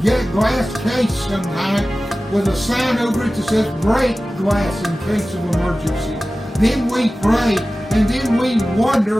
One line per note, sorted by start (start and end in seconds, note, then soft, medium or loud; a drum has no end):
0.07 0.33 F1 loud
0.07 2.44 C#3 medium
0.07 0.36 A#3 medium
0.07 7.88 A#3 medium
0.07 0.21 C#4 loud
0.07 0.36 F4 medium
0.07 0.21 F4 loud
0.07 0.37 G#4 medium
0.07 2.44 G#4 medium
0.07 0.21 A#4 loud
0.07 0.37 C#5 loud
0.07 kick loud
0.07 closed hi-hat medium
0.41 0.67 F1 loud
0.41 1.58 A#3 medium
0.41 0.55 F4 medium
0.41 1.58 F4 medium
0.41 0.55 G#4 medium
0.41 1.58 G#4 medium
0.41 0.55 C5 medium
0.41 1.59 C#5 medium
0.41 kick medium
0.41 closed hi-hat medium
0.75 1.01 G#1 medium
0.75 0.89 C#4 medium
0.75 0.89 F4 medium
0.75 0.89 A#4 medium
0.75 snare loud
0.75 closed hi-hat loud
0.75 tambourine medium
1.09 1.35 G#1 medium
1.09 1.37 C#4 medium
1.09 1.37 F4 loud
1.09 1.37 G#4 loud
1.09 kick medium
1.09 closed hi-hat medium
1.44 1.57 A#3 loud
1.44 1.57 C#4 medium
1.44 1.57 F4 loud
1.44 closed hi-hat medium
1.77 2.03 F1 medium
1.77 2.45 A#3 medium
1.77 2.05 C#4 medium
1.77 2.05 F4 medium
1.77 2.45 F4 medium
1.77 2.05 G#4 loud
1.77 2.46 G#4 medium
1.77 2.46 C#5 medium
1.77 kick medium
1.77 closed hi-hat medium
2.11 2.38 G#1 medium
2.11 snare loud
2.11 closed hi-hat medium
2.11 tambourine medium
2.45 2.97 F1 medium
2.45 5.50 D3 medium
2.45 3.04 A#3 medium
2.45 3.04 D4 medium
2.45 5.50 F4 medium
2.45 3.05 F4 medium
2.45 3.05 D5 medium
2.45 kick loud
2.45 closed hi-hat medium
2.63 closed hi-hat soft
2.80 2.94 D4 loud
2.80 2.94 F4 loud
2.80 2.94 A#4 loud
2.80 closed hi-hat medium
3.14 3.40 F1 medium
3.14 4.31 A#3 medium
3.14 4.31 D4 medium
3.14 3.28 F4 medium
3.14 4.31 F4 medium
3.14 4.31 G4 medium
3.14 3.28 G#4 medium
3.14 3.28 C5 medium
3.14 closed hi-hat medium
3.48 3.74 F1 medium
3.48 3.62 D4 medium
3.48 3.62 F4 medium
3.48 3.62 A#4 medium
3.48 snare loud
3.48 closed hi-hat loud
3.48 tambourine medium
3.82 4.08 G#1 medium
3.82 4.10 D4 loud
3.82 4.10 F4 medium
3.82 4.10 G#4 loud
3.82 kick medium
3.82 closed hi-hat medium
3.99 closed hi-hat medium
4.16 4.30 A#3 medium
4.16 4.30 D4 medium
4.16 4.30 F4 loud
4.16 closed hi-hat medium
4.50 4.76 G#1 medium
4.50 4.78 A#3 medium
4.50 4.78 D4 medium
4.50 4.78 F4 loud
4.50 kick medium
4.50 closed hi-hat medium
4.68 5.00 G4 medium
4.68 5.00 A#4 medium
4.85 muted picked electric bass stroke soft
4.85 snare loud
4.85 closed hi-hat medium
4.85 tambourine medium
5.02 5.15 F1 medium
5.02 5.18 G#4 medium
5.02 5.18 C5 medium
5.19 5.44 F2 loud
5.19 5.35 A#4 medium
5.19 5.35 D5 medium
5.19 open hi-hat medium
5.36 5.69 D5 soft
5.36 5.68 F5 medium
5.53 5.78 F1 medium
5.53 7.89 D#3 medium
5.53 5.82 A#3 medium
5.53 5.82 D#4 medium
5.53 5.67 D#4 loud
5.53 5.67 G4 loud
5.53 5.82 G4 medium
5.53 5.67 A#4 loud
5.53 5.82 D#5 medium
5.53 8.96 G5 medium
5.53 kick loud
5.53 closed hi-hat medium
5.87 6.12 F1 loud
5.87 7.04 A#3 medium
5.87 7.04 D#4 medium
5.87 6.01 F4 medium
5.87 7.04 G4 medium
5.87 6.01 G#4 medium
5.87 6.00 C5 loud
5.87 5.94 E5 medium
5.87 kick medium
5.87 closed hi-hat medium
5.95 7.08 F5 medium
6.21 6.46 G1 loud
6.21 6.35 D#4 medium
6.21 6.35 G4 medium
6.21 6.35 A#4 medium
6.21 snare loud
6.21 closed hi-hat loud
6.21 tambourine medium
6.55 6.81 G1 medium
6.55 6.83 A#3 loud
6.55 6.83 D#4 loud
6.55 6.83 G4 loud
6.55 kick medium
6.55 closed hi-hat medium
6.89 7.03 A#3 medium
6.89 7.03 C#4 medium
6.89 7.03 F4 loud
6.89 closed hi-hat medium
7.23 7.49 F1 medium
7.23 7.91 A#3 medium
7.23 7.51 A#3 medium
7.23 7.51 D#4 medium
7.23 7.92 D#4 medium
7.23 7.51 G4 loud
7.23 7.90 G4 medium
7.23 7.92 D#5 medium
7.23 kick medium
7.23 closed hi-hat medium
7.57 7.83 G1 loud
7.57 snare loud
7.57 closed hi-hat medium
7.57 tambourine medium
7.91 8.42 F1 loud
7.91 8.96 F3 medium
7.91 8.96 G#3 medium
7.91 8.50 C4 medium
7.91 8.50 G4 medium
7.91 8.50 G#4 medium
7.91 8.50 F5 loud
7.91 kick loud
7.91 closed hi-hat medium
8.08 closed hi-hat soft
8.25 8.39 D#4 loud
8.25 8.39 G4 loud
8.25 8.39 A#4 loud
8.25 closed hi-hat medium
8.59 8.85 F1 medium
8.59 8.96 C4 medium
8.59 8.73 C4 medium
8.59 8.96 G4 medium
8.59 8.96 G#4 medium
8.59 8.73 G#4 medium
8.59 8.73 C5 medium
8.59 8.96 F5 medium
8.59 closed hi-hat medium
8.93 8.96 F1 medium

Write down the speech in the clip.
glass case sometime with a sign over it that says break glass in case of emergency. Then we pray, and then we wonder